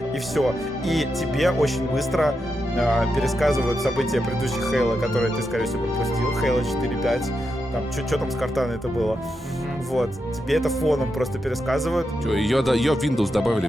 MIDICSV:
0, 0, Header, 1, 6, 480
1, 0, Start_track
1, 0, Tempo, 527241
1, 748, Time_signature, 3, 2, 24, 8
1, 4110, Tempo, 542005
1, 8430, Tempo, 530035
1, 12306, End_track
2, 0, Start_track
2, 0, Title_t, "Violin section"
2, 0, Program_c, 0, 48
2, 32, Note_on_c, 0, 74, 58
2, 105, Note_off_c, 0, 74, 0
2, 276, Note_on_c, 0, 79, 73
2, 743, Note_off_c, 0, 79, 0
2, 749, Note_on_c, 0, 76, 78
2, 1230, Note_off_c, 0, 76, 0
2, 1231, Note_on_c, 0, 74, 90
2, 1470, Note_off_c, 0, 74, 0
2, 1472, Note_on_c, 0, 71, 79
2, 1709, Note_on_c, 0, 72, 73
2, 1710, Note_off_c, 0, 71, 0
2, 2185, Note_on_c, 0, 79, 92
2, 2187, Note_off_c, 0, 72, 0
2, 2420, Note_off_c, 0, 79, 0
2, 2425, Note_on_c, 0, 77, 96
2, 2660, Note_off_c, 0, 77, 0
2, 2667, Note_on_c, 0, 82, 100
2, 2906, Note_off_c, 0, 82, 0
2, 2912, Note_on_c, 0, 81, 88
2, 2985, Note_off_c, 0, 81, 0
2, 3154, Note_on_c, 0, 86, 104
2, 3620, Note_off_c, 0, 86, 0
2, 3624, Note_on_c, 0, 82, 94
2, 3867, Note_off_c, 0, 82, 0
2, 3867, Note_on_c, 0, 79, 103
2, 4111, Note_off_c, 0, 79, 0
2, 4117, Note_on_c, 0, 86, 110
2, 4351, Note_on_c, 0, 84, 92
2, 4352, Note_off_c, 0, 86, 0
2, 4587, Note_off_c, 0, 84, 0
2, 4589, Note_on_c, 0, 89, 92
2, 4825, Note_off_c, 0, 89, 0
2, 4828, Note_on_c, 0, 86, 94
2, 4899, Note_off_c, 0, 86, 0
2, 5063, Note_on_c, 0, 82, 88
2, 5134, Note_off_c, 0, 82, 0
2, 5299, Note_on_c, 0, 79, 86
2, 5531, Note_off_c, 0, 79, 0
2, 5535, Note_on_c, 0, 84, 100
2, 5769, Note_off_c, 0, 84, 0
2, 5783, Note_on_c, 0, 82, 85
2, 6018, Note_off_c, 0, 82, 0
2, 6020, Note_on_c, 0, 79, 82
2, 6137, Note_off_c, 0, 79, 0
2, 6152, Note_on_c, 0, 77, 75
2, 6196, Note_off_c, 0, 77, 0
2, 6264, Note_on_c, 0, 79, 81
2, 6497, Note_off_c, 0, 79, 0
2, 6498, Note_on_c, 0, 77, 81
2, 6985, Note_off_c, 0, 77, 0
2, 6994, Note_on_c, 0, 76, 67
2, 7721, Note_off_c, 0, 76, 0
2, 7964, Note_on_c, 0, 65, 50
2, 8182, Note_off_c, 0, 65, 0
2, 8201, Note_on_c, 0, 64, 45
2, 8436, Note_off_c, 0, 64, 0
2, 8437, Note_on_c, 0, 65, 55
2, 8908, Note_off_c, 0, 65, 0
2, 8922, Note_on_c, 0, 67, 47
2, 9160, Note_off_c, 0, 67, 0
2, 9163, Note_on_c, 0, 70, 55
2, 9396, Note_off_c, 0, 70, 0
2, 9400, Note_on_c, 0, 72, 56
2, 9876, Note_on_c, 0, 69, 58
2, 9880, Note_off_c, 0, 72, 0
2, 10114, Note_off_c, 0, 69, 0
2, 10116, Note_on_c, 0, 67, 47
2, 10358, Note_on_c, 0, 72, 58
2, 10360, Note_off_c, 0, 67, 0
2, 10832, Note_off_c, 0, 72, 0
2, 10840, Note_on_c, 0, 86, 44
2, 11066, Note_off_c, 0, 86, 0
2, 11079, Note_on_c, 0, 82, 45
2, 11321, Note_off_c, 0, 82, 0
2, 11322, Note_on_c, 0, 86, 46
2, 11559, Note_on_c, 0, 82, 43
2, 11560, Note_off_c, 0, 86, 0
2, 11796, Note_off_c, 0, 82, 0
2, 11796, Note_on_c, 0, 76, 40
2, 12017, Note_off_c, 0, 76, 0
2, 12033, Note_on_c, 0, 79, 39
2, 12272, Note_off_c, 0, 79, 0
2, 12277, Note_on_c, 0, 81, 52
2, 12306, Note_off_c, 0, 81, 0
2, 12306, End_track
3, 0, Start_track
3, 0, Title_t, "Violin section"
3, 0, Program_c, 1, 48
3, 0, Note_on_c, 1, 67, 61
3, 0, Note_on_c, 1, 76, 57
3, 268, Note_on_c, 1, 74, 55
3, 269, Note_off_c, 1, 76, 0
3, 748, Note_off_c, 1, 74, 0
3, 753, Note_on_c, 1, 72, 60
3, 1222, Note_off_c, 1, 72, 0
3, 1234, Note_on_c, 1, 76, 64
3, 1672, Note_off_c, 1, 67, 0
3, 1703, Note_off_c, 1, 76, 0
3, 1714, Note_on_c, 1, 67, 54
3, 1714, Note_on_c, 1, 76, 62
3, 2173, Note_off_c, 1, 67, 0
3, 2180, Note_off_c, 1, 76, 0
3, 2182, Note_on_c, 1, 74, 80
3, 2184, Note_on_c, 1, 67, 71
3, 3587, Note_off_c, 1, 74, 0
3, 3625, Note_on_c, 1, 72, 83
3, 4550, Note_off_c, 1, 67, 0
3, 4589, Note_on_c, 1, 69, 68
3, 5024, Note_off_c, 1, 72, 0
3, 5028, Note_off_c, 1, 69, 0
3, 5059, Note_on_c, 1, 67, 77
3, 5059, Note_on_c, 1, 70, 78
3, 5977, Note_off_c, 1, 67, 0
3, 5978, Note_off_c, 1, 70, 0
3, 6012, Note_on_c, 1, 67, 62
3, 6014, Note_on_c, 1, 70, 58
3, 6486, Note_off_c, 1, 67, 0
3, 6487, Note_off_c, 1, 70, 0
3, 6501, Note_on_c, 1, 67, 57
3, 6503, Note_off_c, 1, 67, 0
3, 6503, Note_on_c, 1, 67, 54
3, 6971, Note_off_c, 1, 67, 0
3, 6981, Note_on_c, 1, 67, 63
3, 6984, Note_off_c, 1, 67, 0
3, 6984, Note_on_c, 1, 67, 62
3, 7762, Note_off_c, 1, 67, 0
3, 7963, Note_on_c, 1, 65, 60
3, 8033, Note_off_c, 1, 65, 0
3, 8198, Note_on_c, 1, 64, 55
3, 8430, Note_off_c, 1, 64, 0
3, 8430, Note_on_c, 1, 65, 64
3, 8905, Note_off_c, 1, 65, 0
3, 8912, Note_on_c, 1, 67, 53
3, 9150, Note_off_c, 1, 67, 0
3, 9153, Note_on_c, 1, 70, 56
3, 9391, Note_off_c, 1, 70, 0
3, 9392, Note_on_c, 1, 72, 65
3, 9866, Note_off_c, 1, 72, 0
3, 9870, Note_on_c, 1, 69, 69
3, 9943, Note_off_c, 1, 69, 0
3, 10111, Note_on_c, 1, 67, 53
3, 10183, Note_off_c, 1, 67, 0
3, 10356, Note_on_c, 1, 72, 65
3, 10831, Note_off_c, 1, 72, 0
3, 10831, Note_on_c, 1, 70, 75
3, 11075, Note_on_c, 1, 69, 71
3, 11078, Note_off_c, 1, 70, 0
3, 11147, Note_off_c, 1, 69, 0
3, 11318, Note_on_c, 1, 70, 78
3, 11785, Note_off_c, 1, 70, 0
3, 11788, Note_on_c, 1, 72, 64
3, 12027, Note_on_c, 1, 76, 68
3, 12029, Note_off_c, 1, 72, 0
3, 12258, Note_on_c, 1, 77, 79
3, 12269, Note_off_c, 1, 76, 0
3, 12306, Note_off_c, 1, 77, 0
3, 12306, End_track
4, 0, Start_track
4, 0, Title_t, "Viola section"
4, 0, Program_c, 2, 48
4, 0, Note_on_c, 2, 55, 55
4, 0, Note_on_c, 2, 67, 61
4, 260, Note_off_c, 2, 67, 0
4, 266, Note_on_c, 2, 62, 59
4, 268, Note_off_c, 2, 55, 0
4, 269, Note_on_c, 2, 59, 64
4, 509, Note_off_c, 2, 59, 0
4, 513, Note_on_c, 2, 57, 57
4, 747, Note_off_c, 2, 62, 0
4, 749, Note_on_c, 2, 55, 58
4, 751, Note_off_c, 2, 57, 0
4, 752, Note_on_c, 2, 64, 65
4, 987, Note_on_c, 2, 65, 59
4, 991, Note_off_c, 2, 64, 0
4, 1228, Note_on_c, 2, 67, 59
4, 1229, Note_off_c, 2, 65, 0
4, 1689, Note_off_c, 2, 55, 0
4, 1707, Note_off_c, 2, 67, 0
4, 1709, Note_on_c, 2, 64, 60
4, 1710, Note_on_c, 2, 60, 65
4, 2187, Note_off_c, 2, 60, 0
4, 2187, Note_off_c, 2, 64, 0
4, 2188, Note_on_c, 2, 65, 66
4, 2189, Note_on_c, 2, 55, 71
4, 3590, Note_off_c, 2, 65, 0
4, 3626, Note_on_c, 2, 64, 66
4, 4551, Note_off_c, 2, 64, 0
4, 4552, Note_off_c, 2, 55, 0
4, 4584, Note_on_c, 2, 65, 73
4, 4587, Note_on_c, 2, 53, 65
4, 5025, Note_off_c, 2, 65, 0
4, 5027, Note_off_c, 2, 53, 0
4, 5058, Note_on_c, 2, 62, 63
4, 5060, Note_on_c, 2, 55, 71
4, 5977, Note_off_c, 2, 62, 0
4, 5978, Note_off_c, 2, 55, 0
4, 6014, Note_on_c, 2, 55, 65
4, 6014, Note_on_c, 2, 62, 63
4, 6488, Note_off_c, 2, 55, 0
4, 6488, Note_off_c, 2, 62, 0
4, 6501, Note_on_c, 2, 55, 53
4, 6502, Note_on_c, 2, 60, 54
4, 6977, Note_off_c, 2, 55, 0
4, 6978, Note_off_c, 2, 60, 0
4, 6988, Note_on_c, 2, 55, 68
4, 6989, Note_on_c, 2, 60, 66
4, 7764, Note_off_c, 2, 55, 0
4, 7764, Note_off_c, 2, 60, 0
4, 7956, Note_on_c, 2, 53, 48
4, 8178, Note_off_c, 2, 53, 0
4, 8195, Note_on_c, 2, 52, 49
4, 8433, Note_off_c, 2, 52, 0
4, 8437, Note_on_c, 2, 53, 56
4, 8918, Note_off_c, 2, 53, 0
4, 8921, Note_on_c, 2, 55, 57
4, 8993, Note_off_c, 2, 55, 0
4, 9164, Note_on_c, 2, 58, 53
4, 9397, Note_off_c, 2, 58, 0
4, 9407, Note_on_c, 2, 60, 61
4, 9874, Note_off_c, 2, 60, 0
4, 9877, Note_on_c, 2, 57, 63
4, 10114, Note_off_c, 2, 57, 0
4, 10120, Note_on_c, 2, 55, 52
4, 10357, Note_off_c, 2, 55, 0
4, 10358, Note_on_c, 2, 60, 60
4, 10832, Note_off_c, 2, 60, 0
4, 10847, Note_on_c, 2, 65, 45
4, 10848, Note_on_c, 2, 58, 44
4, 11069, Note_off_c, 2, 65, 0
4, 11070, Note_off_c, 2, 58, 0
4, 11082, Note_on_c, 2, 62, 40
4, 11082, Note_on_c, 2, 70, 43
4, 11321, Note_on_c, 2, 58, 46
4, 11322, Note_on_c, 2, 65, 43
4, 11323, Note_off_c, 2, 62, 0
4, 11323, Note_off_c, 2, 70, 0
4, 11558, Note_on_c, 2, 70, 44
4, 11559, Note_on_c, 2, 62, 47
4, 11560, Note_off_c, 2, 58, 0
4, 11560, Note_off_c, 2, 65, 0
4, 11796, Note_off_c, 2, 70, 0
4, 11797, Note_off_c, 2, 62, 0
4, 11798, Note_on_c, 2, 60, 43
4, 11798, Note_on_c, 2, 67, 46
4, 12018, Note_off_c, 2, 60, 0
4, 12018, Note_off_c, 2, 67, 0
4, 12032, Note_on_c, 2, 72, 45
4, 12035, Note_on_c, 2, 64, 41
4, 12271, Note_off_c, 2, 72, 0
4, 12272, Note_off_c, 2, 64, 0
4, 12273, Note_on_c, 2, 57, 52
4, 12276, Note_on_c, 2, 65, 50
4, 12306, Note_off_c, 2, 57, 0
4, 12306, Note_off_c, 2, 65, 0
4, 12306, End_track
5, 0, Start_track
5, 0, Title_t, "Cello section"
5, 0, Program_c, 3, 48
5, 0, Note_on_c, 3, 47, 66
5, 719, Note_off_c, 3, 47, 0
5, 750, Note_on_c, 3, 48, 75
5, 2187, Note_off_c, 3, 48, 0
5, 2188, Note_on_c, 3, 46, 72
5, 3109, Note_off_c, 3, 46, 0
5, 3145, Note_on_c, 3, 47, 75
5, 3626, Note_off_c, 3, 47, 0
5, 3626, Note_on_c, 3, 46, 81
5, 4568, Note_off_c, 3, 46, 0
5, 4585, Note_on_c, 3, 45, 71
5, 5058, Note_on_c, 3, 46, 79
5, 5059, Note_off_c, 3, 45, 0
5, 6460, Note_off_c, 3, 46, 0
5, 6496, Note_on_c, 3, 48, 67
5, 7752, Note_off_c, 3, 48, 0
5, 7958, Note_on_c, 3, 41, 56
5, 8179, Note_off_c, 3, 41, 0
5, 8199, Note_on_c, 3, 40, 51
5, 8431, Note_on_c, 3, 41, 51
5, 8435, Note_off_c, 3, 40, 0
5, 8905, Note_off_c, 3, 41, 0
5, 8917, Note_on_c, 3, 43, 48
5, 9153, Note_off_c, 3, 43, 0
5, 9153, Note_on_c, 3, 46, 54
5, 9391, Note_off_c, 3, 46, 0
5, 9397, Note_on_c, 3, 48, 66
5, 9868, Note_off_c, 3, 48, 0
5, 9875, Note_on_c, 3, 45, 61
5, 10115, Note_on_c, 3, 43, 47
5, 10119, Note_off_c, 3, 45, 0
5, 10354, Note_off_c, 3, 43, 0
5, 10359, Note_on_c, 3, 48, 56
5, 10840, Note_on_c, 3, 38, 58
5, 10842, Note_off_c, 3, 48, 0
5, 11266, Note_off_c, 3, 38, 0
5, 11320, Note_on_c, 3, 38, 55
5, 11740, Note_off_c, 3, 38, 0
5, 11799, Note_on_c, 3, 36, 57
5, 12217, Note_off_c, 3, 36, 0
5, 12270, Note_on_c, 3, 45, 59
5, 12306, Note_off_c, 3, 45, 0
5, 12306, End_track
6, 0, Start_track
6, 0, Title_t, "Double bass section"
6, 0, Program_c, 4, 48
6, 0, Note_on_c, 4, 35, 64
6, 723, Note_off_c, 4, 35, 0
6, 750, Note_on_c, 4, 36, 65
6, 2185, Note_on_c, 4, 34, 77
6, 2187, Note_off_c, 4, 36, 0
6, 3108, Note_off_c, 4, 34, 0
6, 3141, Note_on_c, 4, 35, 73
6, 3622, Note_on_c, 4, 34, 78
6, 3624, Note_off_c, 4, 35, 0
6, 4566, Note_off_c, 4, 34, 0
6, 4585, Note_on_c, 4, 33, 69
6, 5059, Note_off_c, 4, 33, 0
6, 5059, Note_on_c, 4, 34, 74
6, 6461, Note_off_c, 4, 34, 0
6, 6498, Note_on_c, 4, 36, 68
6, 7753, Note_off_c, 4, 36, 0
6, 7958, Note_on_c, 4, 29, 52
6, 8179, Note_off_c, 4, 29, 0
6, 8193, Note_on_c, 4, 28, 47
6, 8428, Note_on_c, 4, 29, 48
6, 8432, Note_off_c, 4, 28, 0
6, 8904, Note_off_c, 4, 29, 0
6, 8912, Note_on_c, 4, 31, 53
6, 9147, Note_on_c, 4, 34, 54
6, 9150, Note_off_c, 4, 31, 0
6, 9388, Note_off_c, 4, 34, 0
6, 9389, Note_on_c, 4, 36, 58
6, 9864, Note_off_c, 4, 36, 0
6, 9871, Note_on_c, 4, 33, 57
6, 10114, Note_on_c, 4, 31, 47
6, 10117, Note_off_c, 4, 33, 0
6, 10354, Note_off_c, 4, 31, 0
6, 10354, Note_on_c, 4, 36, 53
6, 10840, Note_off_c, 4, 36, 0
6, 10842, Note_on_c, 4, 38, 62
6, 11267, Note_off_c, 4, 38, 0
6, 11323, Note_on_c, 4, 38, 50
6, 11741, Note_off_c, 4, 38, 0
6, 11798, Note_on_c, 4, 36, 58
6, 12216, Note_off_c, 4, 36, 0
6, 12271, Note_on_c, 4, 33, 60
6, 12306, Note_off_c, 4, 33, 0
6, 12306, End_track
0, 0, End_of_file